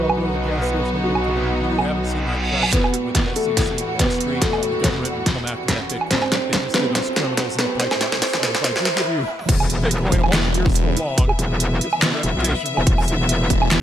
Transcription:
Already playing: wobble bass B1, string section B3 D#4 F#4
0.00 felt piano B4
0.10 low woodblock
0.61 felt piano B4
1.04 felt piano F#4
1.15 low woodblock
1.79 low woodblock
1.88 reverse cymbal
2.63 low woodblock
2.73 string section E2 E3 G3 F#4, felt piano B3 B4, kick, snare, closed hi-hat, riser
2.84 low woodblock
2.94 closed hi-hat
3.15 kick, snare, closed hi-hat
3.36 felt piano A3 A4, closed hi-hat
3.57 kick, snare, closed hi-hat
3.78 closed hi-hat
3.99 felt piano B3 B4, kick, snare, closed hi-hat
4.20 closed hi-hat
4.42 felt piano A3 A4, kick, snare, closed hi-hat
4.53 low woodblock
4.63 closed hi-hat
4.84 kick, snare, closed hi-hat
5.05 closed hi-hat
5.26 kick, snare, closed hi-hat
5.47 closed hi-hat
5.68 kick, snare, closed hi-hat
5.90 closed hi-hat
6.01 low woodblock
6.11 string section F#2 F#3 A3 C4, felt piano C4 C5, kick, snare, closed hi-hat
6.22 low woodblock
6.32 snare, closed hi-hat
6.53 kick, snare, closed hi-hat
6.74 felt piano B3 B4, snare, closed hi-hat
6.95 felt piano C4 C5, kick, snare, closed hi-hat
7.16 snare, closed hi-hat
7.37 kick, snare, closed hi-hat
7.58 felt piano B3 B4, snare, closed hi-hat
7.80 felt piano C4 C5, kick, snare, closed hi-hat
7.91 snare, low woodblock
8.01 snare, closed hi-hat
8.12 snare
8.22 felt piano C4 C5, kick, snare, closed hi-hat
8.33 snare
8.43 snare, closed hi-hat
8.55 snare
8.64 felt piano C4 C5, kick, snare, closed hi-hat, swell
8.76 snare
8.85 felt piano C4 C5, snare, closed hi-hat
8.97 snare
9.18 high tom
9.28 mid tom
9.39 mid tom
9.49 wobble bass E1, string section E3 B3 B4 E5, kick, closed hi-hat, crash, impact
9.60 low woodblock
9.70 closed hi-hat
9.91 closed hi-hat
10.12 detuned saw bass E1, kick, closed hi-hat
10.24 low woodblock
10.33 snare, clap, closed hi-hat
10.54 closed hi-hat
10.66 kick
10.75 closed hi-hat
10.97 closed hi-hat
11.18 kick, closed hi-hat
11.29 low woodblock
11.39 wobble bass E1, closed hi-hat
11.60 closed hi-hat
11.81 closed hi-hat
11.93 low woodblock
12.02 snare, clap, closed hi-hat
12.23 wobble bass E1, closed hi-hat
12.35 wobble bass B1
12.44 closed hi-hat
12.66 closed hi-hat
12.77 wobble bass E1, low woodblock
12.87 wobble bass E1, kick, closed hi-hat
12.98 low woodblock
13.08 closed hi-hat
13.29 closed hi-hat
13.50 detuned saw bass E1, kick, closed hi-hat
13.62 low woodblock
13.71 snare, clap, closed hi-hat

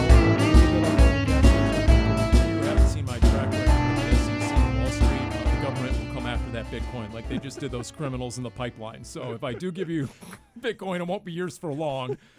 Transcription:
Already playing: electric slide guitar F#4
0.09 upright bass A1, clean electric guitar A2 G3 C#4 E4, upright piano E3 G3 A3 B3 C#4, horn section A3 C#4 G4, electric slide guitar E4, kick, snare, closed hi-hat
0.38 horn section A3 C#4 G4, electric slide guitar D#4, snare, closed hi-hat
0.54 upright bass D2, kick, snare, closed hi-hat
0.83 clean electric guitar A2 G3 C#4 E4, snare, closed hi-hat
0.98 upright bass E2, electric slide guitar C#4, kick, snare, closed hi-hat
1.27 upright bass C#2, electric slide guitar C4, snare, closed hi-hat
1.43 upright bass G1, clean electric guitar A2 G3 C#4 E4, electric slide guitar C#4, kick, snare, closed hi-hat
1.72 electric slide guitar D#4, snare, closed hi-hat
1.88 upright bass A1, clean electric guitar A2 G3 C#4 E4, electric slide guitar E4, kick, snare, closed hi-hat
2.17 snare, closed hi-hat
2.32 upright bass E2, upright piano G3 A3 B3 C#4 E4, kick, snare, closed hi-hat
2.62 clean electric guitar A2 G3 C#4 E4, snare, closed hi-hat
2.77 upright bass E2, kick, snare, closed hi-hat
3.07 snare, closed hi-hat
3.22 upright bass F#1, clean electric guitar A2 G3 C#4 E4, kick, snare, closed hi-hat
3.51 electric slide guitar D#4, snare, closed hi-hat
3.66 upright bass E1, clean electric guitar E3 B3 D4 G#4, horn section G#3 D4 E4, electric slide guitar D4, kick, snare, closed hi-hat
3.95 horn section G#3 D4 E4, electric slide guitar D4, snare, closed hi-hat
4.11 upright bass A1, upright piano F#3 G#3 B3 D4 E4, kick, snare, closed hi-hat
4.41 clean electric guitar E3 B3 D4 G#4, snare, closed hi-hat
4.56 upright bass B1, electric slide guitar C4, kick, snare, closed hi-hat
4.84 upright bass G#1, electric slide guitar D4, snare, closed hi-hat
5.01 upright bass D2, clean electric guitar E3 B3 D4 G#4, kick, snare, closed hi-hat
5.30 electric slide guitar D#4, snare, closed hi-hat
5.44 upright bass E1, clean electric guitar E3 B3 D4 G#4, upright piano F3 G3 A#3 C#4 D#4, electric slide guitar D4, kick, snare, closed hi-hat
5.74 upright piano F#3 G#3 B3 D4 E4, electric slide guitar D4, snare, closed hi-hat
5.90 upright bass B1, kick, snare, closed hi-hat
6.19 clean electric guitar E3 B3 D4 G#4, snare, closed hi-hat
6.35 upright bass B1, electric slide guitar C4, kick, snare, closed hi-hat
6.64 electric slide guitar D4, snare, closed hi-hat
6.79 upright bass D2, clean electric guitar E3 B3 D4 G#4, kick, snare, closed hi-hat
7.09 electric slide guitar D4, snare, closed hi-hat
7.22 upright bass A1, clean electric guitar A2 G3 C#4 E4, upright piano G3 A3 B3 C#4 E4, horn section A3 C#4 G4, electric slide guitar C#4, kick, snare, closed hi-hat
7.53 horn section A3 C#4 G4, electric slide guitar D#4, snare, closed hi-hat
7.69 upright bass D2, electric slide guitar C#4, kick, snare, closed hi-hat
7.97 clean electric guitar A2 G3 C#4 E4, snare, closed hi-hat
8.01 electric slide guitar A3
8.13 upright bass D2, horn section C4 D4 F#4, electric slide guitar D4, kick, snare, closed hi-hat
8.42 upright bass F#2, electric slide guitar D4, snare, closed hi-hat
8.58 upright bass G#1, clean electric guitar D3 A3 C4 F#4, kick, snare, closed hi-hat
8.87 upright piano G3 A3 B3 C#4 E4, electric slide guitar E4, snare, closed hi-hat
9.03 upright bass A1, clean electric guitar A2 G3 C#4 E4, horn section A3 C#4 G4, kick, snare, closed hi-hat
9.32 snare, closed hi-hat
9.36 electric slide guitar E4
9.48 upright bass E2, electric slide guitar C#4, kick, snare, closed hi-hat
9.76 clean electric guitar A2 G3 C#4 E4, electric slide guitar C4, snare, closed hi-hat
9.92 upright bass E1, horn section G#3 D4 E4, electric slide guitar B3, kick, snare, closed hi-hat
10.22 snare, closed hi-hat
10.36 upright bass D2, clean electric guitar E3 B3 D4 G#4, upright piano F#3 G#3 B3 D4 E4, kick, snare, closed hi-hat
10.67 snare, closed hi-hat

